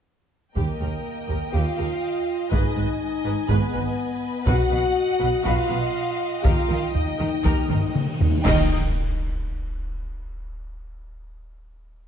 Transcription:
0.56 0.65 D#2 soft
0.56 0.65 D#2 medium
0.56 1.26 D#3 soft
0.56 1.50 A#3 medium
0.56 0.79 G4 medium
0.56 1.51 A#4 medium
0.56 4.43 D#5 soft
0.56 2.48 G5 soft
0.56 taiko soft
0.81 0.89 D#2 soft
0.81 0.89 G4 soft
0.81 0.89 A#4 soft
1.29 1.37 D#2 soft
1.29 1.38 D#2 soft
1.29 1.37 G4 soft
1.29 1.37 A#4 soft
1.29 taiko soft
1.53 1.62 D#2 soft
1.53 1.62 D#2 medium
1.53 2.52 F4 medium
1.53 1.77 G4 medium
1.53 2.52 F5 medium
1.78 1.87 D#2 soft
1.78 1.86 G4 soft
1.78 1.86 A#4 soft
2.51 2.60 G#1 medium
2.51 2.60 G#2 medium
2.51 2.98 D#4 medium
2.51 2.75 G#4 medium
2.51 2.75 B4 medium
2.51 2.99 D#5 medium
2.51 4.43 G#5 soft
2.51 taiko medium
2.76 2.84 G#1 soft
2.76 2.84 G#2 soft
2.76 2.84 B4 soft
3.00 3.48 D#4 medium
3.00 3.48 D#5 medium
3.24 3.33 G#1 soft
3.24 3.33 G#2 soft
3.24 3.33 B4 soft
3.48 3.58 G#1 medium
3.48 3.57 G#2 medium
3.48 4.45 B3 medium
3.48 3.72 G#4 medium
3.48 4.45 B4 medium
3.48 3.72 B4 medium
3.48 taiko medium
3.73 3.82 G#1 medium
3.73 3.82 G#2 medium
3.73 3.81 B4 soft
4.46 4.55 B1 medium
4.46 4.55 B2 medium
4.46 4.70 F#4 medium
4.46 5.44 F#4 loud
4.46 4.70 B4 medium
4.46 8.21 D#5 medium
4.46 5.45 F#5 medium
4.46 6.40 F#5 medium
4.46 taiko medium
4.71 4.80 B1 medium
4.71 4.79 B2 medium
4.71 4.79 B4 medium
5.20 5.29 B1 soft
5.20 5.29 B2 medium
5.20 5.28 B4 medium
5.44 5.53 B1 medium
5.44 5.53 B2 medium
5.44 6.43 F4 loud
5.44 5.68 F#4 medium
5.44 5.67 B4 medium
5.44 6.42 F5 medium
5.44 taiko medium
5.69 5.78 B1 medium
5.69 5.78 B2 soft
5.69 5.77 B4 medium
6.44 6.53 D#2 medium
6.44 6.53 D#3 medium
6.44 6.94 F4 medium
6.44 6.67 G4 medium
6.44 6.67 A#4 medium
6.44 6.93 F5 medium
6.44 8.25 G5 soft
6.44 taiko medium
6.44 cymbal swell medium
6.52 6.59 D#3 soft
6.60 6.66 D#3 soft
6.67 6.77 D#2 soft
6.67 6.74 D#3 soft
6.67 6.78 D#3 medium
6.67 6.77 A#4 medium
6.75 6.81 D#3 soft
6.82 6.89 D#3 soft
6.90 6.97 D#3 soft
6.90 7.95 D#4 medium
6.95 7.05 D#3 soft
6.95 7.93 D#5 medium
6.95 taiko low medium
7.06 7.12 D#3 soft
7.13 7.19 D#3 soft
7.19 7.28 D#2 soft
7.19 7.28 D#3 medium
7.19 7.28 D#3 soft
7.19 7.27 A#4 soft
7.29 7.35 D#3 soft
7.36 7.43 D#3 medium
7.44 7.52 D#2 medium
7.44 7.52 D#3 medium
7.44 7.51 D#3 medium
7.44 7.68 G4 medium
7.44 7.68 A#4 medium
7.44 taiko medium
7.52 7.58 D#3 soft
7.60 7.67 D#3 medium
7.68 7.78 D#2 medium
7.68 7.74 D#3 medium
7.68 7.78 D#3 soft
7.68 7.78 A#4 soft
7.68 taiko low-mid medium
7.75 7.83 D#3 medium
7.84 7.90 D#3 medium
7.92 7.98 D#3 medium
7.92 taiko mid medium
7.99 8.05 D#3 medium
8.06 8.13 D#3 medium
8.14 8.21 D#3 medium
8.20 8.29 D#3 medium
8.20 taiko low loud
8.30 8.36 D#3 medium
8.37 8.44 D#3 medium
8.44 8.75 D#2 medium
8.44 8.69 D#3 medium
8.44 8.74 D#3 medium
8.44 8.66 D#4 medium
8.44 8.75 A#4 medium
8.44 8.74 D#5 medium
8.44 8.75 D#5 medium
8.44 8.74 G5 medium
8.44 concert bass drum medium
8.44 taiko medium
8.44 crash medium
8.44 impact medium

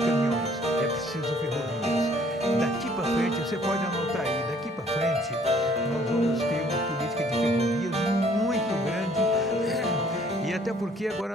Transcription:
0.00 0.22 D#3 medium
0.00 0.30 A#3 medium
0.00 0.30 D#4 medium
0.00 0.27 G4 medium
0.31 0.54 F3 soft
0.31 0.47 A4 medium
0.45 0.62 C5 medium
0.62 1.06 D#3 medium
0.62 0.77 D#4 medium
0.62 0.78 G4 medium
0.62 0.78 A#4 medium
0.77 0.93 D5 medium
0.90 1.06 C5 medium
1.07 1.22 A4 medium
1.23 1.45 D3 soft
1.23 1.53 A#4 medium
1.52 1.66 C3 soft
1.52 1.82 G#4 medium
1.68 1.82 D3 soft
1.83 2.69 D#3 medium
1.83 1.97 A#3 medium
1.83 1.95 D#4 medium
1.83 1.98 G4 medium
1.96 2.12 D#4 medium
2.13 2.38 D4 medium
2.41 2.57 G3 medium
2.41 2.57 A#3 medium
2.41 2.57 D#4 medium
2.59 2.74 G4 medium
2.74 2.88 F4 medium
2.87 3.02 A4 medium
3.03 3.25 F3 soft
3.03 3.18 A#3 medium
3.03 3.18 D#4 medium
3.03 3.18 G4 medium
3.17 3.33 A4 medium
3.32 3.54 D#3 medium
3.32 3.63 A#4 medium
3.62 3.85 G3 medium
3.62 3.92 G4 medium
3.62 3.94 C5 loud
3.92 5.03 D3 medium
3.92 4.09 A#4 medium
4.09 4.25 F5 medium
4.25 4.82 D5 medium
4.25 4.83 G5 medium
4.25 4.86 A#5 loud
4.87 5.01 A#4 medium
4.87 5.01 D5 medium
4.87 5.02 G5 medium
5.01 5.16 E5 medium
5.15 5.31 F5 medium
5.33 5.47 D5 medium
5.45 5.67 C3 medium
5.45 6.34 A#4 medium
5.45 6.34 C5 medium
5.45 6.38 E5 loud
5.76 5.91 A#2 medium
5.92 6.07 A2 medium
6.07 6.22 A#2 medium
6.22 6.37 C3 medium
6.40 6.53 D3 medium
6.40 6.69 D5 medium
6.54 6.68 E3 medium
6.70 6.91 F3 medium
6.70 6.98 F4 medium
6.70 6.98 A4 medium
6.70 6.99 C5 medium
6.99 7.21 A3 medium
6.99 7.15 F5 loud
7.17 7.30 D5 medium
7.32 7.75 A#3 medium
7.32 7.46 D4 medium
7.32 7.46 F4 medium
7.32 7.46 A#4 loud
7.45 7.60 D5 medium
7.60 7.86 C5 medium
7.93 8.37 G3 medium
7.93 8.07 G4 medium
7.93 8.07 A#4 medium
7.93 8.07 D5 medium
8.06 8.22 F5 medium
8.22 8.49 E5 medium
8.52 8.67 A3 soft
8.52 8.83 C#4 medium
8.52 8.83 E4 soft
8.52 8.85 A4 medium
8.69 8.84 G3 medium
8.86 9.01 F3 medium
8.86 9.13 E4 medium
9.02 9.17 E3 soft
9.16 9.32 D3 medium
9.16 9.78 A3 medium
9.16 9.81 E4 medium
9.33 9.49 C3 soft
9.50 9.65 A#2 soft
9.67 9.82 C3 soft
9.82 9.97 D3 soft
9.82 10.13 F3 soft
9.82 10.43 A3 soft
9.82 10.47 D4 medium
9.98 10.13 E3 soft
10.14 10.29 F3 medium
10.30 10.88 G3 soft
11.10 11.21 D3 medium
11.10 11.21 A4 medium

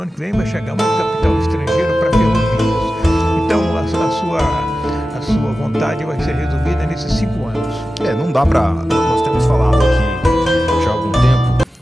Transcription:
0.33 0.96 A1 medium
0.33 1.20 A3 medium
0.78 1.50 E4 soft
0.78 1.50 A4 soft
0.78 1.65 A4 medium
0.78 1.50 C5 soft
1.22 1.85 E2 medium
1.22 2.10 E3 medium
1.67 2.40 E4 soft
1.67 2.40 A4 soft
1.67 2.09 C5 medium
1.67 2.40 C5 medium
2.13 2.76 A1 loud
2.13 3.00 A3 medium
2.13 2.34 B4 medium
2.35 2.56 C5 medium
2.58 3.31 C4 medium
2.58 3.30 E4 soft
2.58 3.30 A4 soft
2.58 3.00 B4 medium
3.03 3.97 E2 medium
3.03 3.90 E3 medium
3.03 3.46 A4 medium
3.49 4.20 A3 soft
3.49 3.92 E4 soft
3.49 3.91 G#4 medium
3.49 3.92 C5 soft
3.93 4.29 E4 soft
3.93 4.29 A4 soft
3.93 4.35 A4 medium
3.93 4.29 C5 soft
4.39 5.02 D2 medium
4.39 5.26 D3 medium
4.39 6.15 B4 medium
4.83 5.55 D4 soft
4.83 5.56 F4 soft
4.83 5.56 A4 soft
5.28 5.91 A1 medium
5.28 6.16 A3 medium
5.74 6.46 D4 soft
5.74 6.46 F4 soft
5.74 6.46 A4 medium
6.19 6.82 D2 medium
6.19 7.06 D3 medium
6.65 7.36 D4 soft
6.65 7.37 F4 soft
6.65 7.37 A4 soft
7.09 8.03 A1 medium
7.09 7.97 A3 medium
7.54 7.98 D4 soft
7.54 7.98 F4 soft
7.54 7.99 A4 soft
8.00 8.35 D4 soft
8.00 8.35 F4 soft
8.00 8.36 A4 medium
8.43 9.07 E2 medium
8.43 9.32 E3 medium
8.89 9.61 D4 soft
8.89 9.61 E4 soft
8.89 9.69 A4 medium
8.89 9.62 B4 medium
9.33 9.97 B1 medium
9.33 10.21 B2 medium
9.73 9.79 D5 medium
9.79 10.51 D4 soft
9.79 10.51 E4 soft
9.79 10.52 G#4 soft
9.79 10.22 C5 medium
10.24 10.87 E2 medium
10.24 11.12 E3 medium
10.24 10.45 B4 medium
10.46 10.67 C5 medium
10.68 11.42 D4 soft
10.68 11.42 E4 soft
10.68 11.42 G#4 soft
10.68 11.11 B4 medium
11.14 11.63 B1 medium
11.14 11.63 B2 medium
11.14 11.56 D5 loud
11.59 11.63 D4 soft
11.59 11.63 E4 soft
11.59 11.63 G#4 soft
11.59 11.63 C5 medium

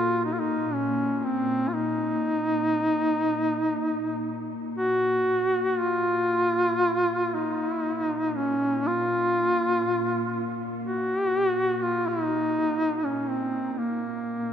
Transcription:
0.00 5.29 A#2 medium
0.00 0.22 F4 loud
0.25 0.35 D#4 medium
0.33 0.41 F4 medium
0.39 0.75 D#4 medium
0.73 1.18 C#4 medium
1.18 1.26 C#4 medium
1.24 1.70 C4 medium
1.68 1.75 F4 medium
1.74 4.51 D#4 loud
4.77 5.81 F#4 loud
5.30 14.53 A#2 soft
5.80 7.35 F4 loud
7.34 8.38 D#4 medium
8.36 8.89 C#4 medium
8.87 10.59 F4 loud
10.84 11.84 F#4 loud
11.82 12.10 F4 medium
12.08 13.05 D#4 loud
13.04 13.31 C#4 medium
13.29 13.72 C4 medium
13.72 13.80 C4 medium
13.79 14.53 A#3 medium

